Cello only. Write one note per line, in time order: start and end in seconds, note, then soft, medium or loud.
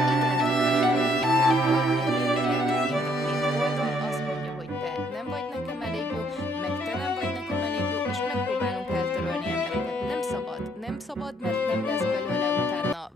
0.00 0.42 C3 medium
0.41 1.23 B2 medium
1.24 2.09 C3 medium
2.08 2.93 B2 medium
2.93 4.46 D3 medium
4.69 4.77 G2 soft
4.97 5.05 G2 soft
5.27 5.35 G2 soft
5.55 5.63 E2 soft
5.84 5.92 E2 soft
6.12 6.20 E2 soft
6.39 6.47 F#2 medium
6.67 6.75 F#2 soft
6.95 7.03 F#2 medium
7.23 7.31 F#2 medium
7.51 7.59 F#2 medium
7.78 7.86 F#2 medium
8.07 8.15 G2 medium
8.34 8.42 G2 medium
8.61 8.69 G2 medium
8.90 8.98 E2 medium
9.18 9.26 E2 medium
9.46 9.54 E2 medium
9.74 9.82 D2 medium
10.02 10.10 D2 medium
10.30 10.38 D2 soft
10.59 10.67 D2 soft
10.88 10.96 D2 medium
11.16 11.24 D2 soft
11.44 11.52 A2 medium
11.73 11.81 A2 medium
12.01 12.09 A2 medium
12.29 12.37 B2 medium
12.58 12.66 B2 medium
12.85 12.93 B2 medium